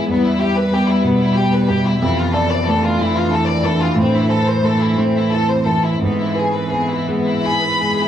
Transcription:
0.00 0.12 G#2 medium
0.00 0.12 G#3 medium
0.00 0.12 B3 medium
0.00 2.03 B3 medium
0.00 0.10 E4 medium
0.00 0.12 B4 medium
0.00 0.12 E5 medium
0.00 3.93 E5 medium
0.08 1.98 E2 medium
0.08 1.99 G3 medium
0.08 0.25 B3 medium
0.08 2.03 G4 medium
0.25 0.42 E4 medium
0.40 0.57 G4 medium
0.40 0.93 E5 medium
0.56 0.73 B4 medium
0.73 1.25 B3 medium
0.73 0.90 G4 medium
0.88 1.05 E4 medium
1.04 1.56 B2 medium
1.04 1.22 B3 medium
1.20 1.37 E4 medium
1.37 1.54 G4 medium
1.37 1.89 G4 medium
1.54 1.70 B4 medium
1.70 2.02 B2 medium
1.70 1.86 G4 medium
1.86 1.98 E4 medium
1.99 3.92 F2 medium
1.99 3.97 D4 medium
1.99 2.16 E4 medium
2.03 5.98 E3 medium
2.03 6.02 A4 medium
2.19 2.35 F4 medium
2.34 2.50 A4 medium
2.34 2.86 D5 medium
2.50 2.66 D5 medium
2.67 3.18 A3 medium
2.67 2.83 A4 medium
2.84 3.00 F4 medium
2.99 3.51 E3 medium
2.99 3.16 E4 medium
3.17 3.32 F4 medium
3.31 3.84 E4 medium
3.31 3.48 A4 medium
3.47 3.64 D5 medium
3.64 3.97 E3 medium
3.64 3.81 A4 medium
3.83 3.98 F4 medium
3.95 5.96 A2 medium
3.95 6.01 C4 medium
3.95 8.07 E5 medium
4.00 4.14 C4 medium
4.16 4.31 E4 medium
4.29 4.47 A4 medium
4.29 4.83 C5 medium
4.48 4.64 C5 medium
4.62 5.17 A3 medium
4.62 4.81 A4 medium
4.82 4.98 E4 medium
4.96 5.51 E3 medium
4.96 5.15 C4 medium
5.17 5.32 E4 medium
5.31 5.87 E4 medium
5.31 5.49 A4 medium
5.50 5.67 C5 medium
5.66 6.01 E3 medium
5.66 5.84 A4 medium
5.84 6.02 E4 medium
6.01 8.07 G#2 medium
6.01 7.91 E3 medium
6.01 8.07 B3 medium
6.01 6.19 B3 medium
6.01 8.07 B4 medium
6.20 6.38 E4 medium
6.35 6.56 G#4 medium
6.35 6.94 B4 medium
6.54 6.73 B4 medium
6.71 7.30 B3 medium
6.71 6.90 G#4 medium
6.91 7.09 E4 medium
7.08 7.66 G#3 medium
7.08 7.27 B3 medium
7.26 7.44 E4 medium
7.44 8.02 E4 soft
7.44 7.63 G#4 medium
7.44 8.07 B5 loud
7.63 7.81 B4 medium
7.81 8.07 G#3 medium
7.81 7.99 G#4 medium
8.01 8.07 E4 medium

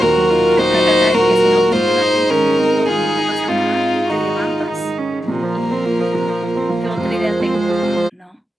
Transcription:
0.00 1.68 D#2 medium
0.00 1.74 F#4 medium
0.00 0.31 F#4 medium
0.00 0.10 A#4 medium
0.00 0.60 A#4 medium
0.17 0.39 F#3 soft
0.30 0.53 D#4 soft
0.30 0.60 F4 medium
0.45 0.67 A#4 soft
0.58 0.81 A#2 soft
0.58 1.14 D#4 medium
0.58 1.16 C5 medium
0.73 0.96 F#3 soft
0.87 1.09 D#4 soft
1.01 1.24 A#4 soft
1.14 1.38 A#2 soft
1.14 1.73 F#4 medium
1.14 1.74 A#4 medium
1.29 1.52 F#3 soft
1.43 1.66 D#4 soft
1.57 1.72 A#4 soft
1.72 3.44 G#2 medium
1.72 5.07 D#4 medium
1.72 2.02 F4 medium
1.72 2.31 C5 medium
1.86 2.10 G#3 soft
2.01 2.31 D#4 medium
2.01 2.24 D#4 soft
2.16 2.39 G#4 soft
2.29 2.53 D#3 soft
2.29 2.60 C#4 medium
2.29 2.88 A#4 medium
2.44 2.68 G#3 soft
2.59 2.90 C4 medium
2.59 2.83 D#4 soft
2.73 2.97 G#4 soft
2.88 3.13 D#3 soft
2.88 3.20 F4 medium
2.88 3.50 G#4 medium
3.03 3.27 G#3 soft
3.18 3.42 D#4 soft
3.18 3.50 D#4 soft
3.32 3.57 G#4 soft
3.48 5.24 G#2 soft
3.48 4.03 C4 soft
3.48 4.11 F4 medium
3.63 3.87 G#3 soft
3.78 4.03 D#4 soft
3.94 4.18 G#4 soft
4.08 4.33 D#3 soft
4.08 4.69 D#4 soft
4.08 4.40 F#4 medium
4.25 4.48 G#3 soft
4.38 4.63 D#4 soft
4.38 4.69 F4 soft
4.54 4.77 G#4 soft
4.68 4.93 D#3 soft
4.68 5.00 D#4 medium
4.83 5.07 G#3 soft
4.98 5.28 C#4 soft
4.98 5.22 D#4 soft
5.13 5.28 G#4 soft
5.28 6.94 A#2 medium
5.28 5.45 C3 medium
5.28 7.01 F3 medium
5.28 5.69 A#4 medium
5.28 6.94 A#4 soft
5.42 5.59 F3 soft
5.42 5.65 C5 soft
5.42 5.55 A#5 soft
5.57 5.73 A#3 medium
5.57 5.71 A#4 soft
5.57 5.83 A#5 soft
5.70 5.87 C4 soft
5.70 6.11 A#4 medium
5.70 5.94 C5 soft
5.84 6.02 A#3 medium
5.84 6.08 F4 soft
5.84 6.82 A#5 soft
6.00 6.16 F3 soft
6.00 6.22 C5 soft
6.12 6.30 C3 medium
6.12 6.36 F3 soft
6.12 6.54 A#4 medium
6.28 6.45 F3 soft
6.28 6.50 C5 soft
6.42 6.58 A#3 medium
6.42 6.64 F4 medium
6.55 6.72 C4 medium
6.55 7.00 A#4 medium
6.55 6.78 C5 soft
6.69 6.92 F3 soft
6.69 6.86 A#3 soft
6.69 8.10 F5 soft
6.83 6.98 F3 medium
6.83 6.98 C5 soft
6.83 7.00 A#5 soft
6.97 8.10 F2 medium
6.97 7.14 C3 medium
6.97 8.10 G#3 medium
6.97 7.39 F4 medium
6.97 8.10 C5 medium
7.11 7.28 F3 soft
7.11 7.24 C5 soft
7.11 7.35 C5 soft
7.26 7.42 G#3 medium
7.26 7.41 A#4 soft
7.26 7.53 C5 soft
7.40 7.56 C4 soft
7.40 7.81 F4 medium
7.40 7.63 C5 soft
7.54 7.71 G#3 medium
7.54 7.77 G#4 soft
7.54 8.10 C5 soft
7.68 7.84 F3 medium
7.68 7.91 C5 soft
7.82 7.99 C3 medium
7.82 8.05 G#3 soft
7.82 8.10 F4 medium
7.95 8.10 F3 soft
7.95 8.10 C5 soft

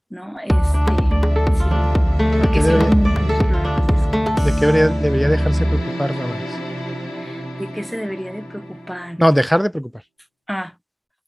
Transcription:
0.50 4.35 D2 medium
0.50 4.33 C3 medium
0.50 4.34 F3 medium
0.50 0.74 D4 medium
0.50 4.33 D4 medium
0.50 4.33 E5 medium
0.50 kick loud
0.50 high conga medium
0.74 1.71 D4 medium
0.74 open hi-hat medium
0.87 djembe slap medium
0.87 djembe tone medium
0.87 high conga medium
0.98 kick loud
1.11 2.22 D5 medium
1.11 high conga medium
1.23 djembe slap medium
1.23 djembe tone medium
1.36 2.32 A4 loud
1.47 kick loud
1.47 high conga medium
1.60 3.11 F4 medium
1.71 2.43 D4 medium
1.71 open hi-hat medium
1.71 high conga medium
1.71 low conga loud
1.71 shaker medium
1.84 high conga medium
1.95 kick loud
2.19 4.13 A3 medium
2.32 3.29 A4 medium
2.43 2.67 D4 medium
2.43 kick loud
2.43 high conga medium
2.68 3.64 D4 medium
2.68 open hi-hat medium
2.68 shaker medium
2.81 djembe slap medium
2.81 high conga loud
2.81 low conga medium
2.92 kick loud
3.04 4.16 D5 medium
3.04 high conga medium
3.16 open hi-hat medium
3.16 djembe slap medium
3.16 djembe tone medium
3.16 shaker medium
3.29 4.26 A4 loud
3.40 kick loud
3.40 high conga loud
3.40 djembe tone medium
3.53 5.05 F4 medium
3.64 4.37 D4 medium
3.64 open hi-hat medium
3.64 shaker medium
3.78 kick medium
3.78 shaker medium
3.88 kick loud
3.88 djembe tone medium
3.88 shaker soft
4.13 6.13 A3 medium
4.13 open hi-hat medium
4.13 shaker medium
4.26 5.58 A4 loud
4.26 djembe slap medium
4.26 shaker soft
4.37 5.78 D2 loud
4.37 9.00 C3 medium
4.37 9.00 F3 medium
4.37 6.05 D4 medium
4.37 9.00 D4 medium
4.37 9.00 E4 medium
4.37 kick loud
4.37 crash medium

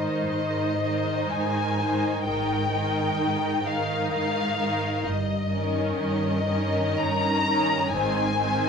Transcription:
0.00 0.17 G#1 soft
0.00 0.20 G#2 soft
0.00 0.79 D#3 soft
0.00 0.78 D#4 soft
0.00 0.80 D#4 soft
0.00 0.79 C5 soft
0.00 0.29 D#5 soft
0.30 1.21 G#2 soft
0.30 1.30 D#5 soft
0.80 1.79 D#3 soft
0.80 1.77 D#4 soft
0.80 1.79 D#4 soft
0.80 1.77 C5 soft
1.30 2.16 G#2 soft
1.30 2.26 G#5 soft
1.79 2.26 D#3 soft
1.79 2.25 D#4 soft
1.79 2.26 D#4 soft
1.79 2.25 C5 soft
2.26 3.07 G#1 soft
2.26 3.09 G#2 soft
2.26 2.71 D#3 soft
2.26 2.70 D#4 soft
2.26 2.72 D#4 soft
2.26 2.72 A#4 soft
2.26 3.64 G5 soft
2.71 3.64 D#3 soft
2.71 3.64 D#4 soft
2.71 3.65 A#4 soft
3.20 4.02 G#2 soft
3.65 4.58 D#3 soft
3.65 4.57 D#4 soft
3.65 4.58 D#4 soft
3.65 4.58 A#4 soft
3.65 4.11 F5 soft
4.12 4.96 G#2 soft
4.12 5.04 F5 medium
4.59 5.05 D#3 soft
4.59 5.06 D#4 soft
4.59 5.06 A#4 soft
5.05 5.86 G1 soft
5.05 5.89 G2 soft
5.05 5.98 D#5 soft
5.52 6.47 D#3 soft
5.52 6.47 C#4 soft
5.52 6.47 D#4 soft
5.52 6.47 A#4 soft
6.00 6.89 G2 soft
6.00 6.98 D#5 soft
6.48 7.47 D#3 soft
6.48 7.47 C#4 soft
6.48 7.47 D#4 soft
6.48 7.47 A#4 soft
6.99 7.84 G2 soft
6.99 7.94 A#5 medium
7.48 7.94 D#3 soft
7.48 7.94 C#4 soft
7.48 7.93 D#4 soft
7.48 7.93 A#4 soft
7.93 8.69 G#1 soft
7.93 8.69 G#2 soft
7.93 8.38 D#3 soft
7.93 8.38 C4 soft
7.93 8.38 D#4 soft
7.93 8.37 C5 soft
7.93 8.69 G#5 medium
8.38 8.69 D#3 soft
8.38 8.69 C4 soft
8.38 8.69 D#4 soft
8.38 8.69 C5 soft

